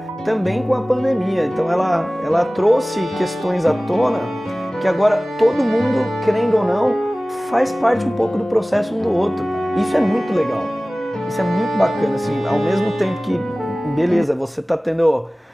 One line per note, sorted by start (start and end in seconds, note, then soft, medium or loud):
0.00 0.42 E3 medium
0.00 0.13 B3 medium
0.00 0.13 D4 medium
0.00 0.13 G#4 medium
0.00 0.67 F#5 medium
0.09 0.82 B5 soft
0.18 0.96 C#4 medium
0.18 0.96 F#4 medium
0.43 1.48 A2 medium
0.43 2.59 A3 medium
0.43 1.80 F#4 medium
0.98 1.51 C#4 medium
0.98 1.51 F#4 medium
1.51 2.55 E3 medium
1.78 2.27 C#4 medium
1.78 2.27 F#4 medium
1.78 2.32 C#5 loud
2.30 3.07 G3 medium
2.30 3.07 D4 medium
2.30 3.07 F#4 medium
2.30 2.60 B4 medium
2.57 3.62 E3 medium
2.57 3.65 D4 loud
2.57 3.42 A4 medium
3.11 3.47 G3 medium
3.11 3.47 D4 medium
3.11 3.48 F#4 medium
3.40 3.95 G4 medium
3.63 4.70 A2 medium
3.63 3.81 G3 medium
3.63 4.72 C#4 loud
3.63 3.81 C#4 medium
3.63 3.81 E4 medium
3.92 4.41 G3 medium
3.92 4.42 C#4 medium
3.92 4.42 E4 medium
3.92 4.48 A4 medium
4.45 5.21 F#3 medium
4.45 5.22 E4 medium
4.45 4.72 C#5 medium
4.71 5.77 D3 medium
4.71 6.85 D4 loud
4.71 5.01 B4 medium
5.00 5.53 A4 medium
5.52 6.28 F#3 medium
5.52 6.28 E4 medium
5.79 6.84 A2 medium
5.79 6.09 B4 medium
6.07 6.61 A4 loud
6.32 6.67 F#3 medium
6.32 6.67 E4 medium
6.60 7.16 G#4 medium
6.85 7.90 C#3 medium
6.85 7.62 B3 soft
6.85 8.69 C#4 medium
7.14 7.96 F#4 medium
7.66 8.15 F3 medium
7.66 8.16 B3 medium
7.93 8.97 G#2 medium
7.93 8.74 F4 medium
8.19 8.69 F3 medium
8.19 8.69 B3 medium
8.73 9.76 E3 medium
8.73 9.77 A3 medium
8.73 9.77 C#4 medium
8.99 10.04 F#2 medium
8.99 11.16 C#4 loud
8.99 10.31 F#4 loud
9.54 11.37 E5 soft
9.73 11.53 G#5 soft
9.80 10.57 E3 medium
9.80 10.57 A3 medium
9.80 10.57 C#4 medium
9.91 11.69 A5 soft
10.07 11.12 C#3 medium
10.34 10.90 C#5 loud
10.60 10.95 E3 soft
10.60 10.95 A3 medium
10.60 10.96 C#4 medium
10.89 11.17 B4 medium
11.13 12.19 B2 medium
11.13 11.90 F#3 soft
11.13 11.90 A3 medium
11.13 11.90 D4 medium
11.13 12.21 D4 loud
11.13 11.97 A4 loud
11.94 12.44 G#3 medium
11.94 12.44 C4 medium
11.94 12.44 D4 medium
11.94 12.49 G#4 medium
12.22 13.27 A#2 medium
12.22 13.31 D4 loud
12.48 12.98 G#3 medium
12.48 12.98 C4 medium
12.48 12.98 D4 medium
12.48 12.99 G#4 medium
13.02 14.05 C#4 medium
13.02 14.05 F#4 medium
13.02 13.32 C5 medium
13.29 14.24 A2 medium
13.29 14.24 B3 loud
13.29 13.56 B4 loud
13.56 14.07 A4 medium
13.56 14.24 F#5 soft
13.75 14.24 G#5 soft
14.09 14.24 G#3 medium
14.09 14.24 C#4 medium
14.09 14.24 F#4 medium